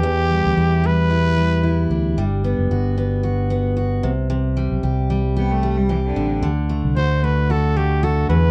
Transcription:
X:1
M:4/4
L:1/16
Q:"Swing 16ths" 1/4=113
K:Dmix
V:1 name="Trumpet"
G6 B8 z2 | z16 | z16 | z4 c2 B2 A2 G2 A2 B2 |]
V:2 name="Steel-string acoustic guitar"
E,,2 G,2 E2 G,2 E2 G,2 E2 D2 | G,2 B,2 F2 B,2 F2 B,2 F2 C,2 | C,2 G,2 G2 G,2 G2 G,2 G2 D2 | D,2 A,2 F2 A,2 F2 A,2 F2 E,,2 |]
V:3 name="Cello" clef=bass
z16 | z16 | z8 B, A,2 G, E, D,3 | z16 |]
V:4 name="Fingered electric bass" clef=bass
E,,3 D,, E,,8- E,,2 D,,2 | G,,,3 F,,, G,,,8- G,,,2 C,,2- | C,,3 B,,, C,,8- C,,2 A,,,2 | D,,3 C,, D,,8- D,,2 E,,2 |]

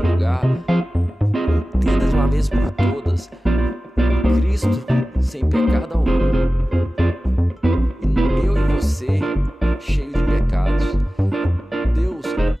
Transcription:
X:1
M:4/4
L:1/16
Q:1/4=114
K:Gphr
V:1 name="Clean electric guitar"
[CFAe] z2 [CFAe] z [CFAf] z4 [CFAe] [CFAe] z2 [CFAe] [CFAe] | [=B,FGd] z2 [B,FGd] z [B,FGf] z4 [B,FGd] [B,FGd] z2 [B,FGd] [B,FGd] | [B,EGc] z2 [B,EGc] z [B,EGd] z4 [B,EGc] [B,EGc] z2 [CFAc] [CFAc] | [CFAc] z2 [CFAc] z [CFAd] z4 [CFAc]2 z2 [CFAc] [CFAc] |
z [DFBd] [DFBd] z3 [DFBd] z2 [DFBd] z3 [DFBd] [DFBd] z | z [DFBd] [DFBd] z3 [DFBd] z2 [DFBd] z3 [DFBd] [EAce] z |]
V:2 name="Analog synth bass" clef=bass
F,,3 C, F, F, z F,, z A,, z E,, z C,, G,,, F,,, | G,,,3 G,,, G,, G,, z F,, z2 B,,,2 z2 =B,,,2 | C,,3 G,, C, C, z C,, z E,, z C,, z B,,, F,,, G,,, | F,,,3 F,, F,, F,, z C,, F,, z F,, B,,, z A,,, F,,, F,,, |
G,,,3 D,, G,, G,, z G,,, z B,,, z G,,, z F,,, G,,, F,,, | G,,,3 G,,, G,, G,, z F,, z2 B,,,2 z2 F,,,2 |]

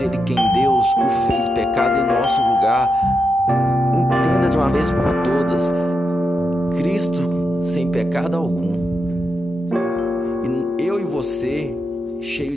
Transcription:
X:1
M:4/4
L:1/16
Q:1/4=96
K:F
V:1 name="Vibraphone"
z2 g6 f6 g2- | g12 z4 | z16 | z16 |
z16 |]
V:2 name="Tine electric piano"
z6 [B,FG_d]4- [B,FGd] [B,FGf]2 [B,FGd] z2 | z6 [C,B,Fd]4 [C,B,Fd]4 [F,FAd]2 | [F,CAd]16- | [F,CAd]12- [F,CAd]2 [B,FG_d]2- |
[B,FG_d]16 |]
V:3 name="Sub bass" clef=bass
B,,,2 z B,,, z3 F,,, z8 | z3 C,, z3 G,,, z2 G,,, z C,,3 z | z16 | z16 |
z16 |]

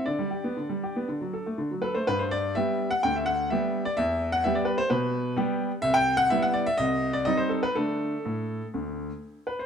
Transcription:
X:1
M:4/4
L:1/16
Q:1/4=125
K:G
V:1 name="Grand piano"
d12 z2 B c | B c d2 e3 f g e f2 e3 d | e3 f e d B c B4 z4 | e g2 f e f d e _e3 d e c A B |
A12 z2 B c |]
V:2 name="Grand piano" clef=bass
D, G, G B, D, G, G B, D, F, A A, D, F, A A, | G,,4 [G,B,G]4 D,,4 [G,B,G]4 | E,,4 [G,B,G]4 B,,4 [G,B,G]4 | C,,4 [G,B,E]4 C,,4 [G,C_E]4 |
[D,A,D]4 A,,4 D,,4 z4 |]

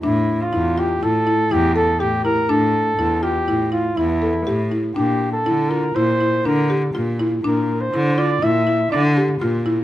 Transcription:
X:1
M:5/4
L:1/16
Q:1/4=122
K:Aphr
V:1 name="Flugelhorn"
E3 F3 G2 A4 G2 A2 G2 B2 | A6 G4 F2 E6 z2 | G3 A3 B2 c4 B2 z6 | B3 c3 d2 e4 d2 z6 |]
V:2 name="Marimba"
D4 E2 F2 E2 E2 E2 A2 G2 E2 | D4 E2 F2 E2 E2 E2 A2 G2 E2 | D4 E2 F2 E2 E2 D2 G2 F2 E2 | D4 E2 F2 E2 E2 D2 G2 F2 E2 |]
V:3 name="Cello" clef=bass
A,,4 E,,4 A,,4 E,,4 A,,4 | A,,4 E,,4 A,,4 E,,4 A,,4 | B,,4 D,4 B,,4 D,4 B,,4 | B,,4 D,4 B,,4 D,4 B,,4 |]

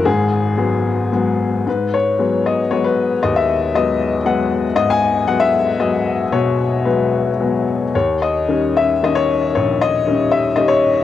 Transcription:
X:1
M:3/4
L:1/16
Q:1/4=114
K:G#m
V:1 name="Upright piano"
G8 z4 | B2 c4 d2 c B3 | d e3 d4 f3 z | d g3 f e3 d4 |
c4 B6 z2 | c2 d4 e2 d c3 | c2 d4 e2 d c3 |]
V:2 name="Upright piano" clef=bass
[G,,,G,,]4 [F,G,B,]4 [F,G,B,]4 | G,,4 [F,G,B,]4 [F,G,B,]4 | D,,4 [F,G,B,]4 [F,G,B,]4 | G,,4 [F,G,B,]4 [F,G,B,]4 |
B,,4 [F,G,B,]4 [F,G,B,]4 | D,,4 [D,=G,C]4 [D,G,C]4 | A,,,4 [D,=G,C]4 [D,G,C]4 |]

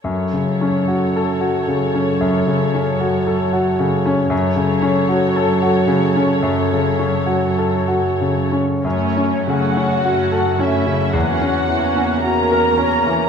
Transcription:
X:1
M:4/4
L:1/16
Q:1/4=55
K:F#m
V:1 name="Violin section"
z16 | z16 | c2 f4 e2 f4 ^a4 |]
V:2 name="Violin section"
[Ac]16 | [Ac]16 | C2 F4 E2 F4 ^A4 |]
V:3 name="Grand piano"
F,, C, C F A F C, C F,, C, C F A F C, C | F,, C, C F A F C, C F,, C, C F A F C, C | F,, C C, C F A C C, E,, C E, C F ^A C E, |]
V:4 name="Viola section"
z16 | z16 | [A,C]2 [A,C]2 [A,C]2 [A,C]2 [^A,C]2 [A,C]2 [A,C]2 [A,C]2 |]
V:5 name="Cello section" clef=bass
F,,16 | F,,16 | F,,4 F,,4 E,,4 E,,4 |]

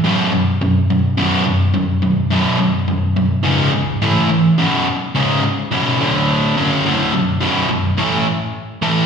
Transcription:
X:1
M:4/4
L:1/8
Q:1/4=106
K:Bm
V:1 name="Overdriven electric guitar" clef=bass
[B,,,F,,B,,] [B,,,F,,] [B,,,F,,] [B,,,F,,] [B,,,F,,B,,] [B,,,F,,] [B,,,F,,] [B,,,F,,] | [B,,,F,,B,,] [B,,,F,,] [B,,,F,,] [B,,,F,,] [C,,^G,,C,] [C,,G,,] [A,,E,A,] [A,,E,] | [B,,,F,,B,,] z [C,,^G,,C,] z [B,,,F,,B,,] [D,,A,,D,]2 [F,,C,F,] | [D,,A,,D,] [B,,,F,,] [B,,,F,,B,,] [B,,,F,,] [A,,E,A,] z2 [A,,E,A,] |]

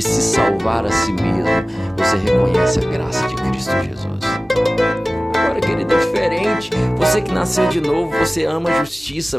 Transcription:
X:1
M:2/4
L:1/16
Q:1/4=108
K:none
V:1 name="Oud"
A2 G2 ^F3 E | E6 ^F2 | B2 A2 G3 ^F | ^F6 G2 |
c/2 B/2 c B2 A2 A2 | c2 B2 A3/2 ^F/2 E2 | A2 G2 ^F3 G | A4 z2 E2 |]
V:2 name="Accordion"
z2 [A,CE] z3 [A,CE] z | z2 [A,CE] z3 [A,CE] z | z2 [^F,B,^D] z3 [F,B,D] z | z2 [G,CE] z3 [G,CE] z |
z2 [A,CE] z3 [A,CE] z | z2 [A,CE] z3 [A,CE] z | z2 [^F,B,^D] z3 [F,B,D] z | z2 [A,CE] z3 [A,CE] z |]
V:3 name="Double bass" clef=bass
A,,,4 E,,4 | A,,,4 ^F,,4 | B,,,4 B,,,4 | C,,2 ^F,,,2 G,,,2 A,,,2 |
A,,,4 E,,4 | A,,,4 A,,,4 | B,,,4 B,,,4 | z8 |]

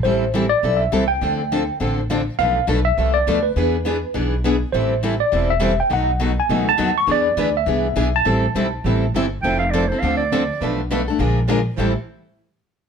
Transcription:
X:1
M:4/4
L:1/8
Q:"Swing" 1/4=205
K:Am
V:1 name="Tine electric piano"
c2 z d2 e2 g- | g4- g z3 | f2 z e2 d2 B- | B4- B z3 |
c2 z d2 e2 g | ^f2 z ^g2 a2 ^c' | d3 e4 a- | a6 z2 |
z8 | z8 | z8 |]
V:2 name="Clarinet"
z8 | z8 | z8 | z8 |
z8 | z8 | z8 | z8 |
g f d c f d3- | d z6 z | c z6 z |]
V:3 name="Steel-string acoustic guitar"
[E,G,CEA] z [E,G,CEA] z [E,G,CEA] z [E,G,CEA] z | [D,F,CDA] z [D,F,CDA] z [D,F,CDA] z [D,F,CDA] z | [B,,F,A,DA] z [B,,F,A,DA] z [B,,F,A,DA] z [B,,F,A,DA] z | [E,B,D^G] z [E,B,DG] z [E,B,DG] z [E,B,DG] z |
[E,G,CEA] z [E,G,CEA] z [E,G,CEA] z [E,G,CEA] z | [B,,^F,A,^D^F] z [B,,F,A,DF] z [B,,F,A,DF] z [B,,F,A,DF] z | [E,B,D^G] z [E,B,DG] z [E,B,DG] z [E,B,DG] z | [E,G,CEA] z [E,G,CEA] z [E,G,CEA] z [E,G,CEA] z |
[F,CEA] z [F,CEA] [CEA] [D,F,CDA] z [D,F,CDA] z | [B,,F,A,DA] z [B,,F,A,DA] [A,DA] [F,_A,DF_B] z [F,A,DFB] z | [A,,E,G,CEA] z6 z |]
V:4 name="Steel-string acoustic guitar"
[E,G,CEA] z [E,G,CEA] z [E,G,CEA] z [E,G,CEA] z | [D,F,CDA] z [D,F,CDA] z [D,F,CDA] z [D,F,CDA] z | [B,,F,A,DAB] z [B,,F,A,DAB] z [B,,F,A,DAB] z [B,,F,A,DAB] z | [E,B,D^GB] z [E,B,DGB] z [E,B,DGB] z [E,B,DGB] z |
[E,G,CEA] z [E,G,CEA] z [E,G,CEA] z [E,G,CEA] z | [B,,^D,^F,B,^DA] z [B,,D,F,B,DA] z [B,,D,F,B,DA] z [B,,D,F,B,DA] z | [E,B,D^GB] z [E,B,DGB] z [E,B,DGB] z [E,B,DGB] z | [E,G,CEA] z [E,G,CEA] z [E,G,CEA] z [E,G,CEA] z |
[F,CEA] z [F,CEA] z [D,F,CDA] z [D,F,CDA] z | [B,,F,A,DAB] z [B,,F,A,DAB] z [D,F,_B,D_A] z [D,F,B,DA] z | [A,,E,G,CEA] z6 z |]
V:5 name="Upright bass" clef=bass
A,,,4 B,,,2 C,,2 | D,,4 A,,,4 | B,,,2 B,,,2 C,,2 D,,2 | E,,4 B,,,4 |
A,,,4 E,,,4 | B,,,4 ^C,,2 ^D,,2 | E,,2 D,,2 C,,2 B,,,2 | A,,,2 B,,,2 A,,,2 G,,,2 |
F,,,4 D,,4 | B,,,4 _B,,,4 | A,,, z6 z |]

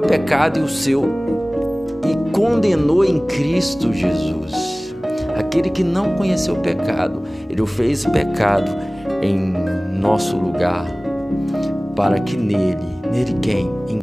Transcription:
X:1
M:4/4
L:1/16
Q:1/4=120
K:C#dor
V:1 name="Felt piano"
[Dd]4 [Cc]4 [A,A]2 [A,A]2 [Cc]4 | [Dd]4 [Cc]4 [B,B]2 [B,B]2 [Cc]4 | [Dd]4 [Ff]4 [Dd]2 [Dd]2 [Cc]4 | [Dd]2 [Dd]2 [Cc]2 [Dd]8 z2 |
[^E^e]4 [Dd]4 [Cc]4 [Dd]3 z | [^E^e]4 [Dd]4 [Cc]4 [Dd]3 z | [Ff]4 [Dd]4 [Cc]4 [B,B]3 z |]
V:2 name="Felt piano" clef=bass
[F,A,C]16 | [E,G,B,]6 z8 [D,F,A,]2- | [D,F,A,]12- [D,F,A,]2 z2 | [D,F,A,]2 z12 z2 |
[C,^E,G,]6 z8 z2 | [C,^E,G,]2 z8 [C,E,G,]2 z4 | [B,,D,F,]8- [B,,D,F,]2 [B,,D,F,]2 z4 |]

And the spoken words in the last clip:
pecado e o seu e condenou em Cristo Jesus. Aquele que não conheceu o pecado, ele o fez pecado em nosso lugar para que nele, nele quem? Em